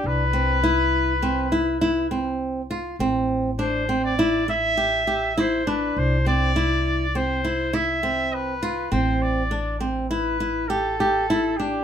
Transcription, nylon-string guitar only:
X:1
M:5/4
L:1/8
Q:1/4=101
K:Am
V:1 name="Nylon-string guitar"
D C E2 C E E C2 F | C2 D C E E G G E D- | D C E2 C E E C2 F | C2 D C E E G G E D |]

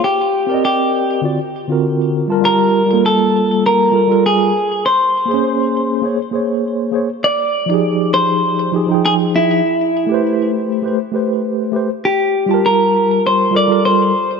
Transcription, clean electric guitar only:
X:1
M:4/4
L:1/8
Q:"Swing 16ths" 1/4=100
K:Dphr
V:1 name="Clean electric guitar"
G2 G2 z4 | [K:Bblyd] B2 A2 B2 _A2 | c4 z4 | d3 c2 z _A E- |
E3 z4 z | G2 B2 c d c2 |]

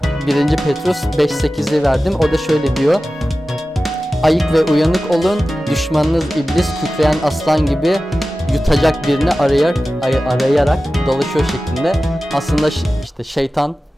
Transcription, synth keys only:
X:1
M:4/4
L:1/16
Q:"Swing 16ths" 1/4=110
K:Elyd
V:1 name="Synth keys"
[E,CDB]4 [E,CDB]6- [E,CDB] z4 z | [D,B,CA]4 [D,B,CA]6- [D,B,CA] z4 z | [F,DEG]4 [F,DEG]4 [G,CDA]6- [G,CDA] z | [F,DEG]3 [F,EFB]6 z [F,EFG]4- [F,EFG] z |
[F,B,DG]3 [F,B,DG]6 z [F,B,DG]4- [F,B,DG] z | [F,DEG]3 [F,EFG]6 z [F,DEG]4- [F,DEG] z |]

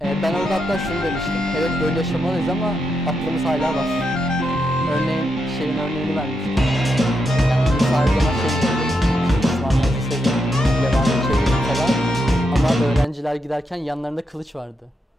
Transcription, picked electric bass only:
X:1
M:4/4
L:1/8
Q:"Swing" 1/4=147
K:Gdor
V:1 name="Picked electric bass" clef=bass
z8 | z8 | z8 | z8 |
C,,2 B,,, C,, C,, _E,, C,, G,, | F,,,2 _E,, F,,, F,,, _A,,, F,,, C,, | C,,2 B,,, C,, C,, _E,, C,, G,, | C,,2 B,,, C,, F,, C,, B,,, C,, |]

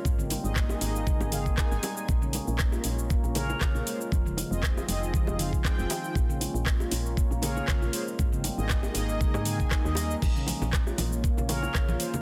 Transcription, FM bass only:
X:1
M:4/4
L:1/16
Q:"Swing 16ths" 1/4=118
K:Bbm
V:1 name="FM bass" clef=bass
A,,,2 z A,,,2 z A,,,2 z A,,,2 z2 A,,, z2 | B,,,2 z B,,,2 z B,,,2 z B,,,2 z2 B,,, z2 | F,,,2 z F,,,2 z F,,,2 z F,,,2 z2 F,,, z2 | B,,,2 z B,,,2 z B,,,2 z B,,,2 z2 B,,, z2 |
A,,,2 z A,,,2 z A,,,2 z A,,2 z2 E,,2 z | B,,,2 z B,,,2 z B,,,2 z B,,,2 z2 B,,, z2 |]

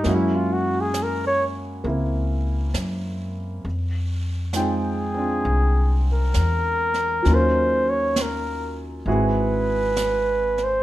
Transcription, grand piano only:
X:1
M:4/4
L:1/8
Q:"Swing" 1/4=66
K:Fdor
V:1 name="Grand piano"
[^G,^A,^C=E^F]4 [A,=CE]4 | z2 [A,CEFg] [CDF]4- [CDF] | [_G,_DEFB]4 [A,C=E_GA]4 |]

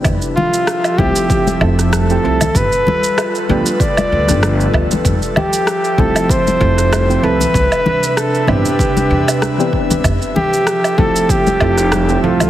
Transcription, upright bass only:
X:1
M:4/4
L:1/16
Q:"Swing 16ths" 1/4=96
K:Flyd
V:1 name="Upright bass" clef=bass
F,,, z4 z C,, z3 F,,,3 z C,, z | G,,, z4 z D,, z3 D,, G,,,2 z D,, z | F,,, z4 z C,, z3 F,,,3 z C,, z | C,, z4 z G,,, z3 E,, z4 z |
F,,, z4 z C,, z3 F,,,3 z C,, z |]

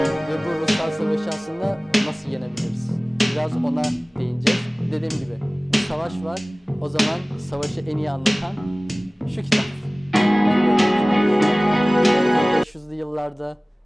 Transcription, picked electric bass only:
X:1
M:4/4
L:1/16
Q:1/4=95
K:G#m
V:1 name="Picked electric bass" clef=bass
G,,,2 G,,,2 G,,,2 G,,3 z G,,,2 G,,,2 G,,,2 | E,,,2 E,,,2 E,,,2 E,,3 z E,,,2 E,,,2 E,,,2 | F,,,2 F,,,2 F,,,2 F,,3 z F,,,2 F,,,2 F,,,2 | F,,,2 F,,,2 F,,,2 F,,3 z F,,,2 F,,,2 F,,,2 |
G,,,2 G,,,2 G,,,2 G,,3 z G,,,2 G,,,2 G,,,2 |]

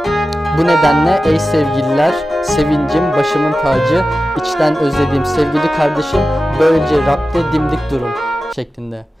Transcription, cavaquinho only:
X:1
M:3/4
L:1/8
Q:"Swing" 1/4=147
K:Ab
V:1 name="Cavaquinho"
[ABea]2 [ABea] [Bea] [GBeg] [Beg] | [EAce]2 [EAce] [Ace] [EAce] [Ace] | [K:Db] [EAde]2 [EAde] [Ade] [EAde] [Ade] | [FBdf]2 [FBdf]2 [FBdf] [Bdf] |
[GBdg]2 [GBdg] [Bdg] [GBdg] [Bdg] | [FAce]2 [FAce] [Ace] [FAce]2 | [FBdf]2 [FBdf]2 [FBdf] [Bdf] |]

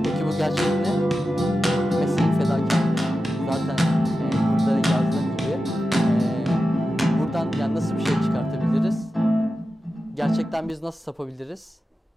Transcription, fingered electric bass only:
X:1
M:4/4
L:1/16
Q:"Swing 16ths" 1/4=112
K:Am
V:1 name="Fingered electric bass" clef=bass
G,,,2 G,,,3 z G,,,4 F,,,4 G,,,2 | A,,,2 A,,,3 z A,,,4 G,,,4 G,,,2 | A,,,2 A,,,3 z A,,,4 G,,,3 A,,, G,,,2 | A,,,3 B,,, E,,2 A,,,2 A,,2 A,,,4 G,,,2 |
z16 |]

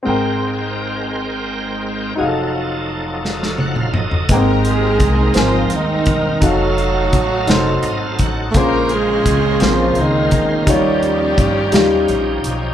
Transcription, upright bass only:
X:1
M:6/8
L:1/8
Q:3/8=57
K:Ab
V:1 name="Upright bass" clef=bass
A,,,6 | F,,,6 | A,,,2 C,, A,,, E,,, _F,,, | F,,,2 =A,,, F,,, _A,,, =A,,, |
B,,,2 D,, B,,, D,, =D,, | E,,2 G,, E,, B,,, _C,, |]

